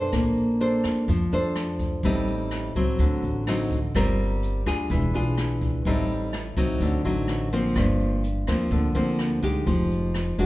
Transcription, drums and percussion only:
0.13 kick, cross-stick, closed hi-hat
0.36 closed hi-hat
0.60 closed hi-hat
0.84 cross-stick, closed hi-hat
1.08 kick, closed hi-hat
1.32 closed hi-hat
1.56 cross-stick, closed hi-hat
1.79 kick, closed hi-hat
2.03 kick, closed hi-hat
2.27 closed hi-hat
2.51 cross-stick, closed hi-hat
2.75 closed hi-hat
2.99 kick, closed hi-hat
3.23 closed hi-hat
3.47 cross-stick, closed hi-hat
3.71 kick, closed hi-hat
3.95 kick, cross-stick, closed hi-hat
4.19 closed hi-hat
4.42 closed hi-hat
4.67 cross-stick
4.90 kick, closed hi-hat
5.14 closed hi-hat
5.38 cross-stick, closed hi-hat
5.61 kick, closed hi-hat
5.85 kick, closed hi-hat
6.09 closed hi-hat
6.33 cross-stick, closed hi-hat
6.57 kick, closed hi-hat
6.80 kick, closed hi-hat
7.04 closed hi-hat
7.28 cross-stick, closed hi-hat
7.52 closed hi-hat
7.76 kick, cross-stick, closed hi-hat
7.99 closed hi-hat
8.23 closed hi-hat
8.47 cross-stick, closed hi-hat
8.71 kick, closed hi-hat
8.95 closed hi-hat
9.19 cross-stick, closed hi-hat
9.43 kick, closed hi-hat
9.67 kick, closed hi-hat
9.91 closed hi-hat
10.14 cross-stick, closed hi-hat
10.39 closed hi-hat

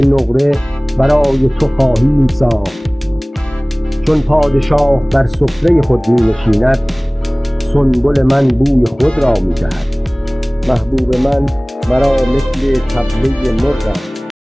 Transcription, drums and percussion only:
0.03 kick, closed hi-hat
0.18 kick, closed hi-hat
0.39 closed hi-hat
0.53 kick, closed hi-hat
0.89 closed hi-hat
1.10 closed hi-hat
1.24 snare, closed hi-hat
1.60 closed hi-hat
1.80 closed hi-hat
1.96 closed hi-hat
2.29 kick, closed hi-hat
2.51 kick, closed hi-hat
2.66 snare, closed hi-hat
2.85 kick
3.01 closed hi-hat
3.22 closed hi-hat
3.36 kick, closed hi-hat
3.71 closed hi-hat
3.92 closed hi-hat
4.07 snare, closed hi-hat
4.43 closed hi-hat
4.63 closed hi-hat
4.78 closed hi-hat
5.12 kick, closed hi-hat
5.33 kick, closed hi-hat
5.48 snare, closed hi-hat
5.68 kick
5.83 kick, closed hi-hat
6.04 closed hi-hat
6.18 kick, closed hi-hat
6.53 closed hi-hat
6.74 closed hi-hat
6.89 snare, closed hi-hat
7.25 closed hi-hat
7.45 closed hi-hat
7.60 closed hi-hat
7.94 kick, closed hi-hat
8.15 kick, closed hi-hat
8.30 snare, closed hi-hat
8.50 kick
8.66 closed hi-hat
8.86 closed hi-hat
9.00 kick, closed hi-hat
9.21 closed hi-hat
9.36 closed hi-hat
9.57 closed hi-hat
9.71 snare, closed hi-hat
9.92 closed hi-hat
10.06 kick, closed hi-hat
10.27 closed hi-hat
10.43 closed hi-hat
10.63 snare, closed hi-hat
10.76 kick, closed hi-hat
10.98 kick, closed hi-hat
11.13 snare, closed hi-hat
11.32 kick, closed hi-hat
11.48 kick, closed hi-hat
11.69 closed hi-hat
11.83 kick, closed hi-hat, shaker
12.03 closed hi-hat, shaker
12.18 closed hi-hat
12.39 closed hi-hat, shaker
12.53 snare, closed hi-hat, shaker
12.75 closed hi-hat, shaker
12.89 closed hi-hat, shaker
13.10 closed hi-hat, shaker
13.24 kick, closed hi-hat, shaker
13.44 closed hi-hat, shaker
13.59 kick, closed hi-hat
13.80 closed hi-hat, shaker
13.95 snare, closed hi-hat, shaker
14.15 closed hi-hat, shaker

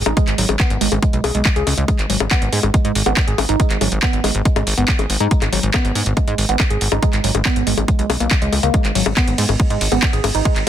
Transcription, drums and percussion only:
0.06 closed hi-hat, high bongo
0.17 kick, closed hi-hat
0.28 clap, closed hi-hat
0.38 open hi-hat
0.49 closed hi-hat, high bongo
0.60 kick, clap, closed hi-hat
0.70 closed hi-hat
0.81 open hi-hat
0.92 closed hi-hat, high bongo
1.03 kick, closed hi-hat
1.13 closed hi-hat
1.24 open hi-hat, high bongo
1.35 closed hi-hat
1.45 kick, clap, closed hi-hat
1.56 closed hi-hat
1.67 open hi-hat, high bongo
1.78 closed hi-hat
1.88 kick, closed hi-hat, high bongo
1.99 clap, closed hi-hat
2.10 open hi-hat
2.20 closed hi-hat, high bongo
2.31 kick, clap, closed hi-hat
2.42 closed hi-hat
2.53 open hi-hat
2.63 closed hi-hat, high bongo
2.74 kick, closed hi-hat
2.85 closed hi-hat
2.95 open hi-hat
3.06 closed hi-hat, high bongo
3.17 kick, clap, closed hi-hat
3.28 closed hi-hat
3.38 open hi-hat, high bongo
3.49 closed hi-hat
3.60 kick, closed hi-hat
3.70 clap, closed hi-hat
3.81 open hi-hat, high bongo
3.92 closed hi-hat
4.03 kick, clap, closed hi-hat
4.13 closed hi-hat
4.24 open hi-hat, high bongo
4.35 closed hi-hat
4.45 kick, closed hi-hat
4.56 closed hi-hat, high bongo
4.67 open hi-hat
4.78 closed hi-hat
4.88 kick, clap, closed hi-hat
4.99 closed hi-hat, high bongo
5.10 open hi-hat
5.20 closed hi-hat
5.31 kick, closed hi-hat
5.42 clap, closed hi-hat, high bongo
5.53 open hi-hat
5.63 closed hi-hat
5.74 kick, clap, closed hi-hat, high bongo
5.85 closed hi-hat
5.95 open hi-hat
6.06 closed hi-hat
6.17 kick, closed hi-hat, high bongo
6.28 closed hi-hat
6.38 open hi-hat
6.49 closed hi-hat
6.60 kick, clap, closed hi-hat, high bongo
6.70 closed hi-hat
6.81 open hi-hat
6.92 closed hi-hat, high bongo
7.03 kick, closed hi-hat
7.13 clap, closed hi-hat
7.24 open hi-hat
7.35 closed hi-hat, high bongo
7.45 kick, clap, closed hi-hat
7.56 closed hi-hat
7.67 open hi-hat
7.78 closed hi-hat, high bongo
7.88 kick, closed hi-hat
7.99 closed hi-hat
8.10 open hi-hat, high bongo
8.20 closed hi-hat
8.31 kick, clap, closed hi-hat
8.42 closed hi-hat
8.53 open hi-hat, high bongo
8.63 closed hi-hat
8.74 kick, closed hi-hat, high bongo
8.85 clap, closed hi-hat
8.95 open hi-hat, ride
9.06 high bongo
9.17 kick, clap, closed hi-hat
9.27 closed hi-hat
9.38 open hi-hat, ride
9.49 closed hi-hat, high bongo
9.60 kick, closed hi-hat
9.70 closed hi-hat
9.81 open hi-hat, ride
9.92 closed hi-hat, high bongo
10.03 kick, clap, closed hi-hat
10.13 closed hi-hat
10.24 open hi-hat, ride, high bongo
10.35 closed hi-hat
10.45 kick, closed hi-hat
10.56 clap, closed hi-hat

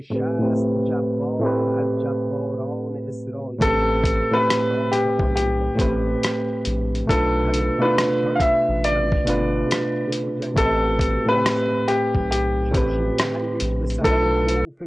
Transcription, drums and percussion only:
3.61 kick, closed hi-hat
4.04 kick, closed hi-hat
4.50 cross-stick, closed hi-hat
4.93 cross-stick, closed hi-hat
5.19 kick
5.37 closed hi-hat
5.79 kick, closed hi-hat
6.23 cross-stick, closed hi-hat
6.65 closed hi-hat
6.95 closed hi-hat
7.09 kick, closed hi-hat
7.54 closed hi-hat
7.98 cross-stick, closed hi-hat
8.40 kick, closed hi-hat
8.84 closed hi-hat
9.12 kick
9.27 closed hi-hat
9.71 cross-stick, closed hi-hat
10.12 closed hi-hat
10.42 closed hi-hat
10.57 kick, closed hi-hat
10.99 kick, closed hi-hat
11.46 cross-stick, closed hi-hat
11.88 cross-stick, closed hi-hat
12.15 kick
12.32 closed hi-hat
12.74 kick, closed hi-hat
13.18 cross-stick, closed hi-hat
13.60 closed hi-hat
13.90 closed hi-hat
14.04 kick, closed hi-hat
14.48 closed hi-hat

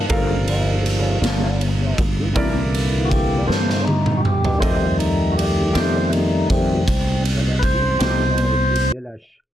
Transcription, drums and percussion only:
0.10 kick, ride
0.48 ride
0.86 ride
1.24 snare, ride
1.61 ride
1.98 kick, ride
2.36 kick, ride
2.74 ride
3.11 kick, ride
3.51 snare
3.70 snare
3.87 high tom
4.06 mid tom
4.25 mid tom
4.45 floor tom
4.62 kick, ride
5.00 ride
5.39 ride
5.75 snare, ride
6.13 ride
6.50 kick, ride
6.88 kick, ride
7.25 ride
7.63 kick, ride
8.00 snare, ride
8.38 ride
8.76 ride

